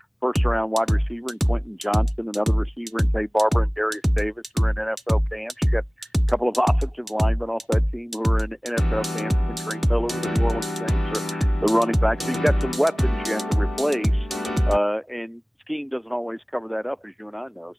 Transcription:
0.36 kick, closed hi-hat
0.76 closed hi-hat
0.88 kick, closed hi-hat
1.29 closed hi-hat
1.41 kick, closed hi-hat
1.81 closed hi-hat
1.93 kick, closed hi-hat
2.08 closed hi-hat
2.34 closed hi-hat
2.46 kick, closed hi-hat
2.87 closed hi-hat
2.99 kick, closed hi-hat
3.40 closed hi-hat
3.52 kick, closed hi-hat
3.92 closed hi-hat
4.04 kick, closed hi-hat
4.18 closed hi-hat
4.45 closed hi-hat
4.57 kick, closed hi-hat
4.97 closed hi-hat
5.09 kick, closed hi-hat
5.50 closed hi-hat
5.62 kick, closed hi-hat
6.03 closed hi-hat
6.15 kick, closed hi-hat
6.29 closed hi-hat
6.55 closed hi-hat
6.67 kick, closed hi-hat
6.81 closed hi-hat
7.07 closed hi-hat
7.20 kick, closed hi-hat
7.60 closed hi-hat
7.72 kick, closed hi-hat
8.13 closed hi-hat
8.25 kick, closed hi-hat
8.40 closed hi-hat
8.66 closed hi-hat
8.77 grand piano E3 G3 B3 D4 F#4, kick, closed hi-hat
9.04 open hi-hat
9.18 closed hi-hat
9.30 kick, closed hi-hat
9.57 open hi-hat
9.71 closed hi-hat
9.83 kick, closed hi-hat
10.09 grand piano E3 G3 B3 D4 F#4, open hi-hat
10.23 grand piano E3 G3 B3 D4 F#4, closed hi-hat
10.35 kick, closed hi-hat
10.50 closed hi-hat
10.62 open hi-hat
10.76 closed hi-hat
10.88 grand piano E3 G3 B3 D4 F#4, kick, closed hi-hat
11.15 open hi-hat
11.29 closed hi-hat
11.41 kick, closed hi-hat
11.68 open hi-hat
11.82 closed hi-hat
11.93 kick, closed hi-hat
12.20 grand piano E3 G3 B3 D4 F#4, open hi-hat
12.34 grand piano E3 G3 B3 D4 F#4, closed hi-hat
12.46 kick, closed hi-hat
12.61 closed hi-hat
12.73 open hi-hat
12.87 closed hi-hat
12.98 grand piano G3 A3 B3 D4 F#4, kick, closed hi-hat
13.25 open hi-hat
13.39 closed hi-hat
13.51 kick, closed hi-hat
13.78 open hi-hat
13.92 closed hi-hat
14.04 kick, closed hi-hat
14.30 grand piano G3 A3 B3 D4 F#4, open hi-hat
14.44 grand piano G3 A3 B3 D4 F#4, closed hi-hat
14.57 kick, closed hi-hat
14.71 closed hi-hat

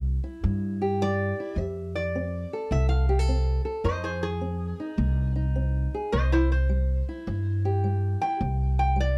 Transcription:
Already playing: upright bass C2, steel-string acoustic guitar G3
0.24 steel-string acoustic guitar E4
0.43 steel-string acoustic guitar G2, upright bass G2
0.82 steel-string acoustic guitar G4
1.01 steel-string acoustic guitar G3, resonator guitar played with a steel bar D5
1.40 steel-string acoustic guitar E4
1.56 upright bass F2, steel-string acoustic guitar F3, resonator guitar played with a steel bar E5
1.95 resonator guitar played with a steel bar D5
2.15 steel-string acoustic guitar C4
2.53 steel-string acoustic guitar A4
2.71 upright bass C2, steel-string acoustic guitar C3, resonator guitar played with a steel bar E5
2.89 resonator guitar played with a steel bar F5
3.09 steel-string acoustic guitar G4
3.19 steel-string acoustic guitar A4
3.28 steel-string acoustic guitar C4
3.65 steel-string acoustic guitar A4
3.84 upright bass F2, steel-string acoustic guitar F3, resonator guitar played with a steel bar C5 D#5
4.04 resonator guitar played with a steel bar G#4 C5
4.23 resonator guitar played with a steel bar G#4
4.41 steel-string acoustic guitar C4
4.80 steel-string acoustic guitar D#4
4.97 upright bass C2, steel-string acoustic guitar C3
5.36 steel-string acoustic guitar D#4
5.55 steel-string acoustic guitar C4
5.94 steel-string acoustic guitar G#4
6.12 upright bass C2, steel-string acoustic guitar C3, resonator guitar played with a steel bar C5 D#5
6.32 resonator guitar played with a steel bar E4 C5
6.52 resonator guitar played with a steel bar C5
6.69 steel-string acoustic guitar G3
7.09 steel-string acoustic guitar E4
7.27 upright bass G2, steel-string acoustic guitar G2
7.65 steel-string acoustic guitar G4
7.84 steel-string acoustic guitar G3
8.22 steel-string acoustic guitar E4, resonator guitar played with a steel bar G5
8.41 upright bass C2, steel-string acoustic guitar C3
8.79 resonator guitar played with a steel bar G5
8.96 steel-string acoustic guitar G3
9.00 resonator guitar played with a steel bar D5

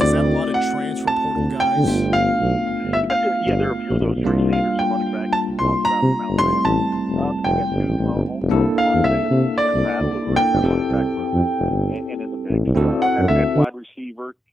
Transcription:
0.00 tuba D2, tine electric piano A3 C4 E4 F#4, grand piano D5
0.54 grand piano F#5
1.07 grand piano A5
1.24 tuba D2
1.34 tuba D2
1.60 grand piano G5
1.77 tuba D3
1.86 tuba G1, tine electric piano A3 B3 D4 F4
2.13 grand piano F5
2.40 tuba B1
2.67 tuba G1
2.83 tuba G1
2.93 grand piano E5
3.10 grand piano F5
3.46 tuba G1
3.90 tuba A#1
4.00 tuba A1
4.16 tuba B1
4.24 tuba C2, tine electric piano G3 A#3 D4 F4
4.53 grand piano F5
4.79 grand piano G5
5.33 grand piano A5
5.49 tuba C2
5.59 tuba C2, grand piano C6
5.85 grand piano A#5
6.02 tuba C3
6.29 tuba G1
6.37 tuba F1, tine electric piano G3 A3 C4 E4, grand piano C6
6.65 tuba A1, grand piano A5
6.92 tuba F1
7.09 tuba F1
7.44 tuba F1, grand piano G5
7.71 tuba G1
7.88 tuba A1
7.98 tuba A1
8.15 tuba G1
8.41 tuba F1
8.49 tuba C2, tine electric piano A#3 D4 E4 A4
8.78 grand piano F5
8.94 tuba E2
9.04 tuba C2, grand piano E5
9.30 tuba C3
9.58 grand piano D5
9.74 tuba C2
10.00 tuba D2
10.10 tuba C2
10.27 tuba C2
10.36 tine electric piano A#3 D4 E4 A4, grand piano G5
10.53 tuba G1
10.62 tuba F1, tine electric piano C4 E4 G4 A4
10.90 tuba C2
11.16 tuba F2
11.33 tuba F2
11.60 tuba F1
11.70 tuba G1
12.49 tuba A1
12.66 tuba C2
12.75 tuba D2, tine electric piano C4 E4 F#4 A4
13.02 grand piano F#5
13.19 tuba F#2
13.28 tuba D2, grand piano E5
13.56 tuba D3

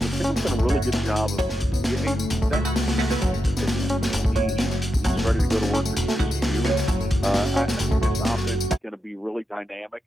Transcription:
Already playing: picked electric bass F#1, ambient pad C#3 F#3 A3 E4
0.01 snare, open hi-hat, tambourine
0.13 reed electric piano C#4, tambourine
0.24 reed electric piano C#4, closed hi-hat
0.36 reed electric piano A3, snare, tambourine
0.47 picked electric bass F#1, closed hi-hat, tambourine
0.59 reed electric piano A3, kick, tambourine
0.69 reed electric piano A3, synth stab A3 E4 F#4 C#5, kick, closed hi-hat
0.82 tambourine
0.92 snare, closed hi-hat, tambourine
1.04 snare, tambourine
1.16 closed hi-hat
1.28 tambourine
1.38 picked electric bass F#1, reed electric piano F#3, synth stab A3 E4 F#4 C#5, kick, closed hi-hat, tambourine
1.49 reed electric piano A3, snare, tambourine
1.60 kick, closed hi-hat
1.72 reed electric piano B3, kick, tambourine
1.84 snare, closed hi-hat, tambourine
1.96 reed electric piano C#4, snare, tambourine
2.07 reed electric piano C#4, closed hi-hat
2.19 reed electric piano A3, tambourine
2.30 picked electric bass E1, closed hi-hat, tambourine
2.42 reed electric piano A3, kick, tambourine
2.52 picked electric bass C#2, reed electric piano A3, synth stab A3 E4 F#4 E5, kick, closed hi-hat
2.65 synth stab A3 E4 F#4 F#5, tambourine
2.76 snare, open hi-hat, tambourine
2.88 snare, open hi-hat, tambourine
2.98 synth stab A3 E4 F#4 F#5, snare, open hi-hat
3.10 synth stab A3 E4 F#4 B4, snare, open hi-hat, tambourine
3.22 picked electric bass F#1, reed electric piano F#3, synth stab A3 E4 F#4 C#5, ambient pad F#4, kick, closed hi-hat, tambourine
3.33 reed electric piano A3, tambourine
3.44 kick, closed hi-hat
3.57 reed electric piano B3, snare, tambourine
3.67 snare, open hi-hat, tambourine
3.80 reed electric piano C#4, tambourine
3.90 reed electric piano C#4, closed hi-hat
4.02 reed electric piano A3, snare, tambourine
4.13 picked electric bass F#1, closed hi-hat, tambourine
4.25 reed electric piano A3, kick, tambourine
4.35 reed electric piano A3, synth stab A3 E4 F#4 C#5, kick, closed hi-hat
4.49 tambourine
4.58 snare, closed hi-hat, tambourine
4.70 snare, tambourine
4.82 closed hi-hat
4.94 kick, tambourine
5.04 picked electric bass F#1, reed electric piano F#3, synth stab A3 E4 F#4 C#5, kick, closed hi-hat, tambourine
5.17 reed electric piano A3, snare, tambourine
5.27 kick, closed hi-hat
5.39 reed electric piano B3, kick, tambourine
5.50 snare, closed hi-hat, tambourine
5.61 reed electric piano C#4, snare, tambourine
5.73 reed electric piano C#4, closed hi-hat
5.85 reed electric piano A3, tambourine
5.97 picked electric bass E1, closed hi-hat, tambourine
6.08 reed electric piano A3, snare, tambourine
6.19 picked electric bass C#2, synth stab A3 E4 F#4 F#5, reed electric piano A3, kick, closed hi-hat
6.31 tambourine
6.42 snare, open hi-hat, tambourine
6.55 tambourine
6.65 synth stab A3 E4 F#4 C#5, snare, closed hi-hat
6.77 snare, tambourine
6.88 picked electric bass F#1, reed electric piano F#3, synth stab A3 E4 F#4 C#5, kick, closed hi-hat, tambourine
7.00 reed electric piano A3, tambourine
7.11 kick, closed hi-hat
7.22 reed electric piano B3, snare, tambourine
7.34 snare, open hi-hat, tambourine
7.45 reed electric piano C#4, tambourine
7.56 reed electric piano C#4, closed hi-hat
7.68 reed electric piano A3, snare, tambourine
7.79 picked electric bass F#1, closed hi-hat, tambourine
7.91 reed electric piano A3, kick, tambourine
8.02 reed electric piano A3, synth stab A3 E4 F#4 C#5, kick, closed hi-hat
8.15 tambourine
8.25 snare, closed hi-hat, tambourine
8.38 snare, tambourine
8.47 closed hi-hat
8.60 tambourine
8.71 picked electric bass F#1, reed electric piano F#3, synth stab A3 E4 F#4 C#5, kick, closed hi-hat, tambourine

